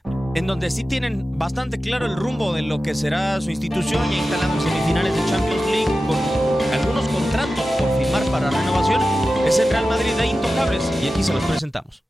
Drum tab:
CC |----------------|----------------|x---------------|----------------|
HH |----------------|----------------|--xxx-xxx-xxx-xx|x-xxx-xxx-xxx-xx|
SD |----------------|----------------|------r--r---r--|------r--r---r--|
BD |----------------|----------------|o---o---o---o---|o---o---o---o---|

CC |----------------|----------------|
HH |x-xxx-xxx-xxx-xx|x-xxx-xxx-xxx-xx|
SD |------r--r---r--|------r--r---r--|
BD |o---o---o---o---|o---o---o---o---|